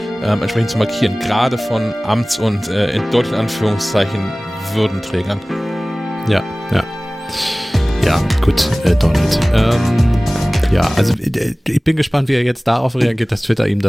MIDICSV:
0, 0, Header, 1, 7, 480
1, 0, Start_track
1, 0, Tempo, 560748
1, 869, Time_signature, 4, 2, 24, 8
1, 9535, End_track
2, 0, Start_track
2, 0, Title_t, "Soft synth lead"
2, 0, Program_c, 0, 80
2, 0, Note_on_c, 0, 69, 86
2, 149, Note_on_c, 0, 70, 93
2, 162, Note_off_c, 0, 69, 0
2, 628, Note_on_c, 0, 74, 96
2, 641, Note_off_c, 0, 70, 0
2, 870, Note_on_c, 0, 77, 114
2, 882, Note_off_c, 0, 74, 0
2, 1350, Note_on_c, 0, 74, 93
2, 1363, Note_off_c, 0, 77, 0
2, 2070, Note_off_c, 0, 74, 0
2, 6627, Note_on_c, 0, 70, 93
2, 6851, Note_off_c, 0, 70, 0
2, 6867, Note_on_c, 0, 70, 85
2, 7091, Note_off_c, 0, 70, 0
2, 7108, Note_on_c, 0, 70, 90
2, 7346, Note_on_c, 0, 72, 92
2, 7359, Note_off_c, 0, 70, 0
2, 7586, Note_on_c, 0, 74, 107
2, 7599, Note_off_c, 0, 72, 0
2, 8305, Note_on_c, 0, 77, 111
2, 8318, Note_off_c, 0, 74, 0
2, 9535, Note_off_c, 0, 77, 0
2, 9535, End_track
3, 0, Start_track
3, 0, Title_t, "String section"
3, 0, Program_c, 1, 48
3, 0, Note_on_c, 1, 58, 72
3, 0, Note_on_c, 1, 67, 66
3, 0, Note_on_c, 1, 77, 77
3, 2513, Note_off_c, 1, 77, 0
3, 2514, Note_off_c, 1, 58, 0
3, 2514, Note_off_c, 1, 67, 0
3, 2551, Note_on_c, 1, 70, 68
3, 2553, Note_on_c, 1, 60, 68
3, 2554, Note_on_c, 1, 76, 80
3, 4688, Note_off_c, 1, 70, 0
3, 4690, Note_off_c, 1, 76, 0
3, 4709, Note_on_c, 1, 69, 67
3, 4709, Note_on_c, 1, 79, 83
3, 6597, Note_off_c, 1, 60, 0
3, 6610, Note_off_c, 1, 69, 0
3, 6610, Note_off_c, 1, 79, 0
3, 6624, Note_on_c, 1, 55, 81
3, 6625, Note_on_c, 1, 65, 73
3, 6625, Note_on_c, 1, 70, 88
3, 9535, Note_off_c, 1, 55, 0
3, 9535, Note_off_c, 1, 65, 0
3, 9535, Note_off_c, 1, 70, 0
3, 9535, End_track
4, 0, Start_track
4, 0, Title_t, "Electric grand piano"
4, 0, Program_c, 2, 2
4, 0, Note_on_c, 2, 53, 69
4, 0, Note_on_c, 2, 58, 62
4, 0, Note_on_c, 2, 62, 59
4, 0, Note_on_c, 2, 67, 74
4, 2519, Note_off_c, 2, 53, 0
4, 2521, Note_off_c, 2, 58, 0
4, 2524, Note_off_c, 2, 62, 0
4, 2527, Note_off_c, 2, 67, 0
4, 2540, Note_on_c, 2, 52, 75
4, 2544, Note_on_c, 2, 58, 67
4, 2550, Note_on_c, 2, 60, 67
4, 2557, Note_on_c, 2, 67, 85
4, 4677, Note_off_c, 2, 52, 0
4, 4679, Note_off_c, 2, 58, 0
4, 4682, Note_off_c, 2, 60, 0
4, 4685, Note_off_c, 2, 67, 0
4, 4700, Note_on_c, 2, 52, 70
4, 4705, Note_on_c, 2, 57, 62
4, 4711, Note_on_c, 2, 60, 67
4, 4716, Note_on_c, 2, 67, 78
4, 6597, Note_off_c, 2, 52, 0
4, 6600, Note_off_c, 2, 57, 0
4, 6602, Note_off_c, 2, 60, 0
4, 6605, Note_off_c, 2, 67, 0
4, 6622, Note_on_c, 2, 53, 98
4, 6629, Note_on_c, 2, 58, 95
4, 6634, Note_on_c, 2, 62, 88
4, 6639, Note_on_c, 2, 67, 113
4, 7346, Note_off_c, 2, 53, 0
4, 7349, Note_off_c, 2, 58, 0
4, 7352, Note_off_c, 2, 62, 0
4, 7354, Note_off_c, 2, 67, 0
4, 7827, Note_on_c, 2, 53, 102
4, 7830, Note_on_c, 2, 58, 95
4, 7834, Note_on_c, 2, 62, 94
4, 7836, Note_on_c, 2, 67, 108
4, 8164, Note_off_c, 2, 53, 0
4, 8165, Note_off_c, 2, 58, 0
4, 8167, Note_off_c, 2, 62, 0
4, 8168, Note_off_c, 2, 67, 0
4, 8192, Note_on_c, 2, 53, 84
4, 8195, Note_on_c, 2, 58, 78
4, 8199, Note_on_c, 2, 62, 77
4, 8201, Note_on_c, 2, 67, 97
4, 8280, Note_off_c, 2, 53, 0
4, 8282, Note_off_c, 2, 58, 0
4, 8284, Note_off_c, 2, 62, 0
4, 8285, Note_off_c, 2, 67, 0
4, 8304, Note_on_c, 2, 53, 85
4, 8306, Note_on_c, 2, 58, 74
4, 8308, Note_on_c, 2, 62, 80
4, 8313, Note_on_c, 2, 67, 94
4, 8519, Note_off_c, 2, 53, 0
4, 8520, Note_off_c, 2, 58, 0
4, 8521, Note_off_c, 2, 62, 0
4, 8523, Note_off_c, 2, 67, 0
4, 8541, Note_on_c, 2, 53, 80
4, 8546, Note_on_c, 2, 58, 72
4, 8551, Note_on_c, 2, 62, 67
4, 8558, Note_on_c, 2, 67, 90
4, 9361, Note_off_c, 2, 53, 0
4, 9363, Note_off_c, 2, 58, 0
4, 9366, Note_off_c, 2, 62, 0
4, 9369, Note_off_c, 2, 67, 0
4, 9390, Note_on_c, 2, 53, 81
4, 9393, Note_on_c, 2, 58, 79
4, 9396, Note_on_c, 2, 62, 77
4, 9400, Note_on_c, 2, 70, 92
4, 9535, Note_off_c, 2, 53, 0
4, 9535, Note_off_c, 2, 58, 0
4, 9535, Note_off_c, 2, 62, 0
4, 9535, Note_off_c, 2, 70, 0
4, 9535, End_track
5, 0, Start_track
5, 0, Title_t, "Slap bass"
5, 0, Program_c, 3, 36
5, 6627, Note_on_c, 3, 31, 105
5, 6704, Note_off_c, 3, 31, 0
5, 6869, Note_on_c, 3, 31, 89
5, 6945, Note_off_c, 3, 31, 0
5, 6995, Note_on_c, 3, 31, 103
5, 7064, Note_off_c, 3, 31, 0
5, 7350, Note_on_c, 3, 38, 93
5, 7426, Note_off_c, 3, 38, 0
5, 7717, Note_on_c, 3, 31, 79
5, 7785, Note_off_c, 3, 31, 0
5, 7834, Note_on_c, 3, 31, 80
5, 8118, Note_off_c, 3, 31, 0
5, 8196, Note_on_c, 3, 31, 104
5, 8265, Note_off_c, 3, 31, 0
5, 8310, Note_on_c, 3, 41, 87
5, 8459, Note_off_c, 3, 41, 0
5, 8548, Note_on_c, 3, 31, 102
5, 8625, Note_off_c, 3, 31, 0
5, 8789, Note_on_c, 3, 31, 92
5, 8865, Note_off_c, 3, 31, 0
5, 8914, Note_on_c, 3, 31, 106
5, 8984, Note_off_c, 3, 31, 0
5, 9268, Note_on_c, 3, 38, 94
5, 9345, Note_off_c, 3, 38, 0
5, 9535, End_track
6, 0, Start_track
6, 0, Title_t, "Muted slap bass strokes"
6, 7589, Note_on_c, 9, 29, 46
6, 7675, Note_off_c, 9, 29, 0
6, 9535, End_track
7, 0, Start_track
7, 0, Title_t, "Drums"
7, 6627, Note_on_c, 9, 36, 117
7, 6632, Note_on_c, 9, 42, 96
7, 6633, Note_on_c, 9, 49, 97
7, 6641, Note_on_c, 9, 82, 59
7, 6712, Note_off_c, 9, 36, 0
7, 6718, Note_off_c, 9, 42, 0
7, 6719, Note_off_c, 9, 49, 0
7, 6726, Note_off_c, 9, 82, 0
7, 6752, Note_on_c, 9, 63, 100
7, 6837, Note_off_c, 9, 63, 0
7, 6867, Note_on_c, 9, 82, 79
7, 6869, Note_on_c, 9, 46, 119
7, 6953, Note_off_c, 9, 82, 0
7, 6954, Note_off_c, 9, 46, 0
7, 6992, Note_on_c, 9, 42, 60
7, 6993, Note_on_c, 9, 60, 52
7, 7002, Note_on_c, 9, 82, 52
7, 7077, Note_off_c, 9, 42, 0
7, 7079, Note_off_c, 9, 60, 0
7, 7087, Note_off_c, 9, 82, 0
7, 7107, Note_on_c, 9, 36, 119
7, 7109, Note_on_c, 9, 42, 92
7, 7113, Note_on_c, 9, 39, 117
7, 7116, Note_on_c, 9, 82, 60
7, 7193, Note_off_c, 9, 36, 0
7, 7194, Note_off_c, 9, 42, 0
7, 7198, Note_off_c, 9, 39, 0
7, 7201, Note_off_c, 9, 82, 0
7, 7233, Note_on_c, 9, 63, 70
7, 7319, Note_off_c, 9, 63, 0
7, 7346, Note_on_c, 9, 46, 103
7, 7352, Note_on_c, 9, 60, 87
7, 7356, Note_on_c, 9, 82, 89
7, 7431, Note_off_c, 9, 46, 0
7, 7438, Note_off_c, 9, 60, 0
7, 7441, Note_off_c, 9, 82, 0
7, 7467, Note_on_c, 9, 37, 73
7, 7476, Note_on_c, 9, 64, 80
7, 7479, Note_on_c, 9, 42, 66
7, 7479, Note_on_c, 9, 82, 47
7, 7553, Note_off_c, 9, 37, 0
7, 7561, Note_off_c, 9, 64, 0
7, 7564, Note_off_c, 9, 42, 0
7, 7565, Note_off_c, 9, 82, 0
7, 7586, Note_on_c, 9, 63, 93
7, 7588, Note_on_c, 9, 36, 118
7, 7595, Note_on_c, 9, 42, 90
7, 7597, Note_on_c, 9, 82, 55
7, 7672, Note_off_c, 9, 63, 0
7, 7674, Note_off_c, 9, 36, 0
7, 7680, Note_off_c, 9, 42, 0
7, 7682, Note_off_c, 9, 82, 0
7, 7714, Note_on_c, 9, 82, 45
7, 7717, Note_on_c, 9, 42, 58
7, 7799, Note_off_c, 9, 82, 0
7, 7803, Note_off_c, 9, 42, 0
7, 7829, Note_on_c, 9, 46, 105
7, 7830, Note_on_c, 9, 37, 76
7, 7830, Note_on_c, 9, 60, 61
7, 7841, Note_on_c, 9, 82, 92
7, 7914, Note_off_c, 9, 46, 0
7, 7916, Note_off_c, 9, 37, 0
7, 7916, Note_off_c, 9, 60, 0
7, 7926, Note_off_c, 9, 82, 0
7, 7955, Note_on_c, 9, 42, 70
7, 7958, Note_on_c, 9, 82, 54
7, 7960, Note_on_c, 9, 63, 68
7, 8040, Note_off_c, 9, 42, 0
7, 8043, Note_off_c, 9, 82, 0
7, 8046, Note_off_c, 9, 63, 0
7, 8068, Note_on_c, 9, 36, 117
7, 8068, Note_on_c, 9, 39, 125
7, 8070, Note_on_c, 9, 82, 58
7, 8074, Note_on_c, 9, 42, 85
7, 8153, Note_off_c, 9, 36, 0
7, 8154, Note_off_c, 9, 39, 0
7, 8155, Note_off_c, 9, 82, 0
7, 8160, Note_off_c, 9, 42, 0
7, 8198, Note_on_c, 9, 82, 54
7, 8199, Note_on_c, 9, 60, 89
7, 8284, Note_off_c, 9, 82, 0
7, 8285, Note_off_c, 9, 60, 0
7, 8312, Note_on_c, 9, 46, 88
7, 8312, Note_on_c, 9, 64, 90
7, 8315, Note_on_c, 9, 82, 78
7, 8316, Note_on_c, 9, 63, 89
7, 8398, Note_off_c, 9, 46, 0
7, 8398, Note_off_c, 9, 64, 0
7, 8401, Note_off_c, 9, 63, 0
7, 8401, Note_off_c, 9, 82, 0
7, 8432, Note_on_c, 9, 42, 72
7, 8442, Note_on_c, 9, 82, 52
7, 8518, Note_off_c, 9, 42, 0
7, 8527, Note_off_c, 9, 82, 0
7, 8547, Note_on_c, 9, 36, 120
7, 8551, Note_on_c, 9, 42, 93
7, 8555, Note_on_c, 9, 82, 58
7, 8633, Note_off_c, 9, 36, 0
7, 8636, Note_off_c, 9, 42, 0
7, 8640, Note_off_c, 9, 82, 0
7, 8677, Note_on_c, 9, 63, 103
7, 8682, Note_on_c, 9, 60, 52
7, 8763, Note_off_c, 9, 63, 0
7, 8768, Note_off_c, 9, 60, 0
7, 8783, Note_on_c, 9, 46, 102
7, 8790, Note_on_c, 9, 82, 79
7, 8869, Note_off_c, 9, 46, 0
7, 8876, Note_off_c, 9, 82, 0
7, 8917, Note_on_c, 9, 82, 49
7, 8920, Note_on_c, 9, 42, 66
7, 9002, Note_off_c, 9, 82, 0
7, 9005, Note_off_c, 9, 42, 0
7, 9023, Note_on_c, 9, 39, 126
7, 9026, Note_on_c, 9, 42, 84
7, 9026, Note_on_c, 9, 60, 82
7, 9028, Note_on_c, 9, 36, 120
7, 9030, Note_on_c, 9, 82, 58
7, 9108, Note_off_c, 9, 39, 0
7, 9112, Note_off_c, 9, 42, 0
7, 9112, Note_off_c, 9, 60, 0
7, 9113, Note_off_c, 9, 36, 0
7, 9115, Note_off_c, 9, 82, 0
7, 9147, Note_on_c, 9, 63, 71
7, 9233, Note_off_c, 9, 63, 0
7, 9264, Note_on_c, 9, 46, 104
7, 9273, Note_on_c, 9, 82, 89
7, 9350, Note_off_c, 9, 46, 0
7, 9359, Note_off_c, 9, 82, 0
7, 9393, Note_on_c, 9, 37, 82
7, 9394, Note_on_c, 9, 64, 84
7, 9394, Note_on_c, 9, 82, 50
7, 9396, Note_on_c, 9, 42, 67
7, 9479, Note_off_c, 9, 37, 0
7, 9479, Note_off_c, 9, 82, 0
7, 9480, Note_off_c, 9, 64, 0
7, 9482, Note_off_c, 9, 42, 0
7, 9502, Note_on_c, 9, 60, 52
7, 9508, Note_on_c, 9, 36, 120
7, 9535, Note_off_c, 9, 36, 0
7, 9535, Note_off_c, 9, 60, 0
7, 9535, End_track
0, 0, End_of_file